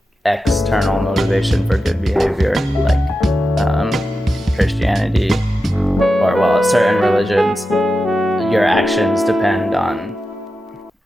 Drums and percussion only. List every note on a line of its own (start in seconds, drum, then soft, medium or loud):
0.47 kick medium
0.47 closed hi-hat medium
0.82 closed hi-hat medium
1.16 cross-stick medium
1.16 closed hi-hat medium
1.51 kick medium
1.51 closed hi-hat medium
1.72 kick medium
1.86 closed hi-hat medium
2.06 kick medium
2.06 closed hi-hat soft
2.20 closed hi-hat medium
2.40 kick medium
2.55 cross-stick loud
2.55 closed hi-hat medium
2.89 kick medium
2.89 closed hi-hat medium
3.23 kick loud
3.23 closed hi-hat medium
3.57 closed hi-hat medium
3.92 cross-stick medium
3.92 closed hi-hat medium
4.27 kick medium
4.27 open hi-hat soft
4.47 kick medium
4.61 kick medium
4.61 closed hi-hat medium
4.82 kick medium
4.96 closed hi-hat medium
5.16 kick medium
5.30 cross-stick loud
5.30 closed hi-hat medium
5.65 closed hi-hat medium